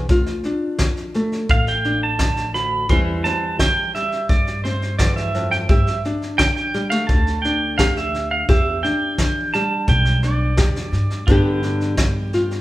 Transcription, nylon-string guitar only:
0.00 0.10 G3 soft
0.10 0.73 D2 medium
0.10 2.86 F4 medium
0.45 1.84 D4 medium
0.80 1.43 D3 medium
1.15 2.86 A3 medium
1.49 2.12 A2 medium
1.85 2.86 D4 medium
2.54 2.89 D2 medium
2.90 3.53 E2 medium
2.90 3.59 E3 medium
2.90 3.95 G3 medium
2.90 3.24 C4 medium
2.90 5.67 E4 medium
3.26 4.64 C4 medium
3.60 4.23 E3 medium
3.95 6.74 G3 medium
4.30 4.93 E2 medium
4.65 5.65 C4 medium
4.99 5.34 E2 medium
5.35 5.69 F2 medium
5.69 6.32 G2 medium
5.69 7.79 G4 medium
6.06 7.45 D4 medium
6.39 7.02 D3 medium
6.74 6.92 G3 medium
6.92 8.49 A3 medium
7.09 7.72 D3 medium
7.45 8.52 D4 medium
7.79 8.42 D3 medium
7.79 8.49 G4 medium
8.49 9.12 E2 medium
8.49 10.57 G4 medium
8.84 10.23 D4 medium
9.18 9.81 E3 medium
9.55 11.29 G3 medium
9.88 10.51 B2 medium
10.24 11.24 D4 medium
10.58 11.21 E3 medium
10.58 11.24 G4 medium
11.28 11.91 G2 medium
11.28 11.97 D3 medium
11.28 12.60 B3 medium
11.28 11.64 D4 medium
11.28 12.34 G4 medium
11.64 12.60 D4 medium
11.98 12.60 D3 medium
12.34 12.60 F4 medium

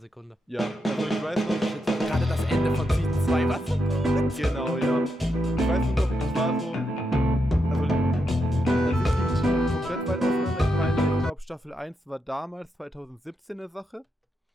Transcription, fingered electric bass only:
2.14 2.47 E1 loud
2.52 2.86 G1 medium
2.90 3.11 G1 medium
3.14 3.27 F#1 medium
3.29 3.49 E1 medium
3.67 4.01 G1 medium
4.06 4.27 G1 medium
5.21 5.55 A1 loud
5.60 6.28 B1 medium
7.14 7.48 C2 medium
7.52 7.86 E2 medium
7.91 8.25 F#1 medium
8.30 8.84 E1 loud
8.92 9.04 F#1 medium
9.06 9.27 E1 medium
9.30 9.43 G1 medium
9.45 9.65 A1 medium
10.60 10.94 G1 medium
10.98 11.19 G1 medium

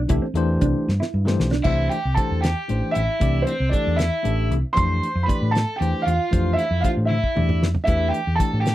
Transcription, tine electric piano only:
0.09 0.25 E3 medium
0.09 0.25 A3 medium
0.09 0.25 D4 medium
0.09 0.25 G4 medium
0.09 0.26 A4 medium
0.35 0.90 E3 medium
0.35 0.90 A3 medium
0.35 0.90 D4 medium
0.35 0.91 G4 medium
0.35 0.91 C5 loud
1.25 1.49 E3 medium
1.25 1.50 A3 medium
1.25 1.50 D4 medium
1.25 1.50 G4 medium
1.25 1.50 C5 medium
1.64 1.96 E3 medium
1.64 1.96 A3 medium
1.64 1.97 D4 medium
1.64 1.97 G4 medium
1.64 1.97 C5 medium
2.16 2.48 E3 medium
2.16 2.48 A3 medium
2.16 2.49 D4 medium
2.16 2.49 G4 medium
2.16 2.49 C5 medium
2.69 3.00 E3 medium
2.69 3.00 A3 medium
2.69 3.01 D4 medium
2.69 3.01 G4 medium
2.69 3.01 C5 medium
3.20 3.52 E3 medium
3.20 3.52 A3 medium
3.20 3.52 D4 medium
3.20 3.53 G4 medium
3.20 3.53 D5 medium
3.71 4.03 E3 medium
3.71 4.04 A3 medium
3.71 4.04 D4 medium
3.71 4.04 G4 medium
3.71 4.04 A4 medium
4.23 4.55 E3 medium
4.23 4.56 A3 medium
4.23 4.56 D4 medium
4.23 4.56 G4 medium
4.23 4.56 A4 medium
4.75 5.07 E3 medium
4.75 5.07 A3 medium
4.75 5.08 D4 medium
4.75 5.08 G4 medium
4.75 5.08 C5 medium
5.27 5.59 E3 medium
5.27 5.59 A3 medium
5.27 5.59 D4 medium
5.27 5.60 G4 medium
5.27 5.60 D5 medium
5.80 6.12 E3 medium
5.80 6.12 A3 medium
5.80 6.12 D4 medium
5.80 6.12 G4 medium
5.80 6.13 C5 medium
6.31 6.63 E3 medium
6.31 6.63 A3 medium
6.31 6.63 D4 medium
6.31 6.64 G4 medium
6.31 6.64 C5 medium
6.82 7.15 E3 medium
6.82 7.15 A3 medium
6.82 7.15 D4 medium
6.82 7.16 G4 medium
6.82 7.16 C5 medium
7.35 7.67 E3 medium
7.35 7.67 A3 medium
7.35 7.67 D4 medium
7.35 7.68 G4 medium
7.35 7.68 D5 medium
7.87 8.18 E3 medium
7.87 8.19 A3 medium
7.87 8.19 D4 medium
7.87 8.19 G4 medium
7.87 8.20 B4 medium
8.39 8.70 E3 medium
8.39 8.71 A3 medium
8.39 8.71 D4 medium
8.39 8.71 G4 medium
8.39 8.71 A4 medium

